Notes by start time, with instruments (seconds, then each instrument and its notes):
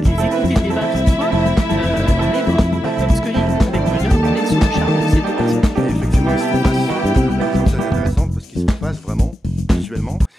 0.05 fingered electric bass F1, string section C3 F3 A3 E4 E5, muted clean electric guitar stroke, kick, closed hi-hat, muted conga, shaker
0.18 clean electric guitar C4 E4 A4, shaker
0.30 clean electric guitar C4 E4 B4, open hi-hat, shaker
0.44 fingered electric bass F2, muted clean electric guitar stroke, closed hi-hat, high conga, shaker
0.56 fingered electric bass F2, muted clean electric guitar stroke, kick, snare, clap, closed hi-hat, shaker
0.69 clean electric guitar C4 E4 A4, muted conga, high conga, shaker
0.81 clean electric guitar C4 E4 A4, open hi-hat, low conga
0.94 fingered electric bass C2, muted clean electric guitar stroke, closed hi-hat, low conga, shaker
1.06 muted clean electric guitar stroke, kick, closed hi-hat, muted conga, shaker
1.21 clean electric guitar C4 E4 A4, shaker
1.31 fingered electric bass F1, clean electric guitar C4 E4 A4, open hi-hat, high conga
1.46 muted clean electric guitar stroke, closed hi-hat, high conga, shaker
1.56 muted clean electric guitar stroke, kick, snare, clap, closed hi-hat, muted conga, high conga, shaker
1.69 fingered electric bass G1, clean electric guitar C4 E4 A4, muted conga, high conga, shaker
1.81 fingered electric bass F1, muted clean electric guitar stroke, open hi-hat, low conga, shaker
1.94 muted clean electric guitar stroke, closed hi-hat, shaker
1.98 fingered electric bass G1
2.06 fingered electric bass F1, muted clean electric guitar stroke, kick, closed hi-hat, muted conga, shaker
2.19 clean electric guitar C4 E4 A4, shaker
2.32 clean electric guitar C4 E4 B4, open hi-hat, shaker
2.46 fingered electric bass F2, muted clean electric guitar stroke, closed hi-hat, high conga, shaker
2.58 fingered electric bass F2, muted clean electric guitar stroke, kick, snare, clap, closed hi-hat, shaker
2.72 muted clean electric guitar stroke, muted conga, high conga, shaker
2.84 clean electric guitar C4 E4 A4, open hi-hat, low conga
2.97 fingered electric bass C2, clean electric guitar C4 E4 A4, snare, closed hi-hat, low conga, shaker
3.08 muted clean electric guitar stroke, kick, closed hi-hat, muted conga, shaker
3.23 muted clean electric guitar stroke, muted conga, shaker
3.34 fingered electric bass F1, clean electric guitar C4 E4 A4, open hi-hat, high conga
3.48 clean electric guitar C4 E4 A4, closed hi-hat, high conga, shaker
3.53 string section A3 A4
3.60 string section B3 B4, muted clean electric guitar stroke, kick, snare, clap, closed hi-hat, high conga, shaker
3.68 string section C4 C5
3.73 fingered electric bass G1, clean electric guitar C4 E4 A4, string section D4, high conga, shaker
3.78 string section D5
3.84 fingered electric bass B1, clean electric guitar C4 E4 A4, string section E4 E5, open hi-hat, low conga, shaker
3.96 string section F4 F5, muted clean electric guitar stroke, closed hi-hat, shaker
4.01 fingered electric bass C2, string section G4 G5
4.10 fingered electric bass D#2, string section G3 A#3 D4 D#4 A4 A5, muted clean electric guitar stroke, kick, closed hi-hat, shaker
4.23 clean electric guitar A#3 D4 G4, muted conga, shaker
4.35 clean electric guitar A#3 D4 A4, open hi-hat, shaker
4.49 fingered electric bass D#3, muted clean electric guitar stroke, closed hi-hat, high conga, shaker
4.61 muted clean electric guitar stroke, kick, snare, clap, closed hi-hat, shaker
4.74 fingered electric bass D#2, clean electric guitar A#3 D4 G4, muted conga, high conga, shaker
4.85 fingered electric bass D#3, clean electric guitar A#3 D4 G4, open hi-hat, low conga
4.99 muted clean electric guitar stroke, snare, closed hi-hat, low conga, shaker
5.12 muted clean electric guitar stroke, kick, closed hi-hat, muted conga, shaker
5.24 clean electric guitar A#3 D4 G4, muted conga, shaker
5.36 fingered electric bass A#2, clean electric guitar A#3 D4 G4, open hi-hat, high conga
5.50 muted clean electric guitar stroke, closed hi-hat, high conga, shaker
5.63 muted clean electric guitar stroke, kick, snare, clap, closed hi-hat, muted conga, high conga, shaker
5.75 fingered electric bass C3, clean electric guitar A#3 D4 G4, muted conga, high conga, shaker
5.88 fingered electric bass A1, muted clean electric guitar stroke, open hi-hat, low conga, shaker
6.01 fingered electric bass A#1, muted clean electric guitar stroke, closed hi-hat, shaker
6.13 fingered electric bass C2, string section C3 B3 E4 G4 G5, muted clean electric guitar stroke, kick, closed hi-hat, muted conga, shaker
6.27 clean electric guitar B3 E4 G4, muted conga, shaker
6.38 clean electric guitar B3 E4 A4, open hi-hat, shaker
6.52 fingered electric bass C3, muted clean electric guitar stroke, closed hi-hat, high conga, shaker
6.64 fingered electric bass C3, muted clean electric guitar stroke, kick, snare, clap, closed hi-hat, shaker
6.77 muted clean electric guitar stroke, high conga, shaker
6.88 clean electric guitar B3 E4 G4, open hi-hat, low conga
7.02 fingered electric bass G2, clean electric guitar B3 E4 G4, snare, closed hi-hat, low conga
7.06 shaker
7.14 fingered electric bass C3, muted clean electric guitar stroke, kick, closed hi-hat, muted conga, shaker
7.28 fingered electric bass C2, muted clean electric guitar stroke, shaker
7.40 clean electric guitar B3 E4 G4, open hi-hat, high conga
7.53 fingered electric bass C2, clean electric guitar B3 E4 G4, closed hi-hat, high conga, shaker
7.65 fingered electric bass G1, muted clean electric guitar stroke, kick, snare, muted conga, high conga, shaker
7.79 clean electric guitar B3 E4 G4, muted conga, high conga, shaker
7.90 fingered electric bass F1, clean electric guitar B3 E4 G4, mid tom, low conga, shaker
8.05 fingered electric bass G1, muted clean electric guitar stroke, floor tom, shaker
8.17 fingered electric bass F1, kick, closed hi-hat, shaker
8.30 muted conga, shaker
8.43 open hi-hat, shaker
8.55 fingered electric bass F2, closed hi-hat, high conga, shaker
8.68 kick, snare, clap, closed hi-hat, muted conga, shaker
8.81 fingered electric bass G1, high conga, shaker
8.93 open hi-hat, low conga
9.07 fingered electric bass A1, closed hi-hat, shaker
9.19 kick, closed hi-hat, muted conga, shaker
9.33 muted conga, shaker
9.44 fingered electric bass F1, open hi-hat, high conga
9.58 closed hi-hat, high conga, shaker
9.70 fingered electric bass F2, kick, snare, clap, closed hi-hat, shaker
9.83 muted conga, high conga, shaker
9.95 fingered electric bass G1, open hi-hat, low conga, shaker
10.08 fingered electric bass G1, closed hi-hat, shaker
10.20 fingered electric bass F1, kick, closed hi-hat, shaker